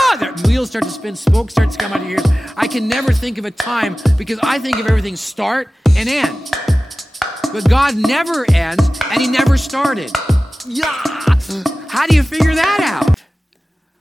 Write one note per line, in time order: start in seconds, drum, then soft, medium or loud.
0.22 cross-stick soft
0.37 shaker medium
0.44 kick loud
0.44 shaker soft
0.67 shaker soft
0.82 cross-stick medium
0.82 shaker medium
0.89 shaker medium
1.27 kick loud
1.34 shaker medium
1.57 kick loud
1.57 cross-stick medium
1.80 finger snap medium
1.80 shaker soft
1.95 cross-stick medium
2.18 cross-stick medium
2.18 shaker medium
2.25 kick loud
2.25 shaker medium
2.47 shaker soft
2.62 cross-stick medium
2.62 shaker medium
2.70 shaker medium
2.92 finger snap loud
3.08 kick loud
3.15 shaker medium
3.60 finger snap medium
3.60 shaker medium
3.83 cross-stick medium
3.98 shaker medium
4.06 kick loud
4.06 shaker medium
4.28 shaker soft
4.43 cross-stick medium
4.43 shaker medium
4.50 shaker medium
4.73 finger snap loud
4.88 kick loud
5.86 kick loud
5.86 crash loud
6.01 shaker soft
6.09 open hi-hat medium
6.24 cross-stick medium
6.24 shaker medium
6.46 shaker soft
6.53 finger snap loud
6.53 open hi-hat medium
6.68 kick loud
6.68 shaker medium
6.91 shaker soft
6.99 open hi-hat medium
7.14 shaker medium
7.22 finger snap loud
7.36 shaker soft
7.44 cross-stick medium
7.44 open hi-hat medium
7.59 shaker medium
7.66 kick loud
7.82 shaker soft
7.89 open hi-hat medium
8.04 cross-stick medium
8.04 shaker medium
8.26 shaker soft
8.34 open hi-hat medium
8.48 kick loud
8.48 shaker medium
8.72 shaker soft
8.79 kick loud
8.79 cross-stick medium
8.79 open hi-hat medium
8.94 shaker medium
9.01 finger snap loud
9.17 cross-stick medium
9.17 shaker soft
9.24 open hi-hat medium
9.39 cross-stick medium
9.39 shaker medium
9.46 kick loud
9.62 shaker soft
9.70 open hi-hat medium
9.85 cross-stick medium
9.85 shaker medium
10.07 shaker soft
10.15 finger snap loud
10.15 open hi-hat medium
10.29 kick loud
10.29 shaker medium
10.53 shaker soft
10.60 open hi-hat medium
10.75 shaker medium
10.83 finger snap loud
10.98 shaker soft
11.05 cross-stick medium
11.05 open hi-hat medium
11.20 shaker medium
11.27 kick loud
11.43 shaker soft
11.50 open hi-hat medium
11.66 cross-stick medium
11.66 shaker medium
11.89 shaker soft
11.96 open hi-hat medium
12.10 kick loud
12.10 open hi-hat soft
12.10 shaker medium
12.34 shaker soft
12.40 kick loud
12.40 cross-stick medium
12.40 open hi-hat medium
12.56 shaker medium
12.64 finger snap loud
12.79 cross-stick medium
12.79 shaker soft
12.87 open hi-hat medium
13.01 cross-stick medium
13.01 shaker medium
13.08 kick loud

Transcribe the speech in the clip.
the wheels start to spin, smoke starts to come out of your ears. I can never think of a time because I think of everything start and end. But God never ends and He never started. Yeah. How do you figure that out?